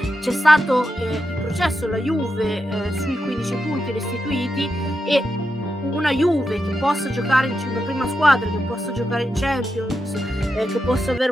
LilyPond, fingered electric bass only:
\new Staff \with { instrumentName = "Fingered electric bass" } { \clef bass \time 7/8 \key g \minor \tempo 4 = 113 r8 g16 r16 g8 r16 f,4.~ f,16 | g,4 g,8. f,8 r8 bes,8. | g,4 g,8. f,8 r8 bes,8. | g,4 g,8. f,8 r8 bes,8. |
g,4 g,8. f,8 r8 bes,8. | g,4 g,8. c,8 r8 f,8. | }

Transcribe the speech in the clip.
c'è stato eh, il processo, la Juve eh, sui 15 punti restituiti e una Juve che possa giocare in una prima squadra che possa giocare in Champions, eh, che possa avere